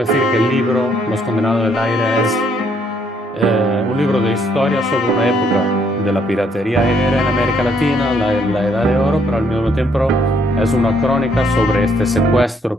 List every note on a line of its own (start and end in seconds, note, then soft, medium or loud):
0.00 0.08 C4 medium
0.00 0.09 D#4 soft
0.00 0.09 F4 medium
0.08 1.29 G#2 soft
0.08 1.66 G#3 medium
0.08 1.67 C4 medium
0.08 0.51 C4 medium
0.08 1.67 D#4 medium
0.08 1.67 F4 medium
0.49 0.93 A#3 medium
0.91 1.33 G#3 medium
1.32 1.76 A#3 medium
1.74 2.60 C4 medium
2.17 3.36 G#3 medium
2.17 3.35 C4 soft
2.17 3.36 D#4 soft
2.17 3.36 F4 medium
2.59 3.21 G#3 medium
3.42 4.63 G2 medium
3.42 5.00 G3 medium
3.42 5.00 C4 medium
3.42 5.00 D4 medium
3.42 5.01 G4 medium
3.86 4.70 G3 medium
4.69 5.11 C4 medium
5.08 6.29 G2 soft
5.08 5.48 G3 soft
5.08 5.48 B3 soft
5.08 5.73 B3 medium
5.08 5.48 D4 soft
5.08 5.48 G4 medium
5.50 6.69 G3 medium
5.50 6.69 B3 medium
5.50 6.69 D4 soft
5.50 6.69 G4 medium
5.71 6.34 G3 medium
6.75 8.00 G1 medium
6.75 7.97 G2 medium
6.75 8.34 G3 medium
6.75 7.19 B3 medium
6.75 8.34 D4 soft
6.75 8.34 F4 medium
6.75 8.34 B4 medium
7.18 7.60 C4 medium
7.59 8.43 B3 medium
8.00 8.79 B1 medium
8.42 8.49 G3 medium
8.48 8.58 F3 medium
8.57 9.67 G3 medium
8.83 9.63 D2 medium
8.83 10.03 G3 medium
8.83 10.03 B3 soft
8.83 10.03 D4 soft
8.83 10.03 G4 medium
9.67 10.05 D2 medium
10.09 11.29 G1 medium
10.09 11.30 G2 medium
10.09 11.67 A#3 medium
10.09 11.67 C4 medium
10.09 11.67 D#4 medium
10.09 11.67 G4 medium
10.50 11.29 A#3 medium
11.33 12.13 A#1 medium
11.33 11.76 C4 medium
11.75 12.40 A#3 medium
12.17 12.44 G1 medium
12.17 12.44 A#3 medium
12.17 12.44 C4 medium
12.17 12.44 D#4 soft
12.17 12.24 E4 soft
12.25 12.44 F4 medium
12.38 12.44 G3 medium